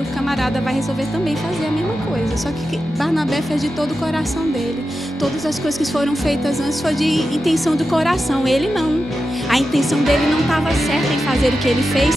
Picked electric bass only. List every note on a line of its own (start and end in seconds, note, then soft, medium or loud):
0.04 0.28 C#2 medium
0.37 0.61 A1 medium
0.69 0.93 A1 medium
1.00 1.24 A1 medium
1.33 1.57 A1 medium
1.67 1.90 A1 medium
1.99 2.23 A1 medium
2.30 2.54 E1 medium
2.63 2.87 E1 medium
2.95 3.19 E1 medium
3.26 3.51 E1 medium
3.59 3.83 E1 medium
3.92 4.25 G#1 medium
4.25 4.49 F#1 medium
4.56 4.81 F#1 medium
4.89 5.13 F#1 medium
5.20 5.45 F#1 medium
5.52 5.77 F#1 medium
5.85 6.10 F#1 medium
6.19 6.43 E1 medium
6.49 6.74 E1 medium
6.82 7.07 E1 medium
7.14 7.39 E1 medium
7.47 7.71 E1 medium
7.78 8.02 A1 medium
8.13 8.36 B1 medium
8.43 8.67 B1 medium
8.74 8.99 B1 medium
9.07 9.32 B1 medium
9.40 9.64 B1 medium
9.72 9.96 D#2 medium
10.06 10.36 E1 loud
10.36 10.67 E1 medium
10.70 11.30 D2 medium
11.35 11.95 G1 loud
11.98 12.15 E1 loud